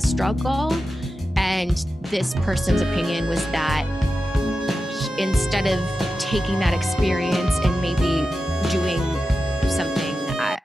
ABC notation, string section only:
X:1
M:4/4
L:1/8
Q:1/4=91
K:F#dor
V:1 name="String section"
z8 | [CEg]8 | [Df^b]8 | [B,Ge]8 |]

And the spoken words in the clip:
struggle. And this person's opinion was that he, instead of taking that experience and maybe doing something I,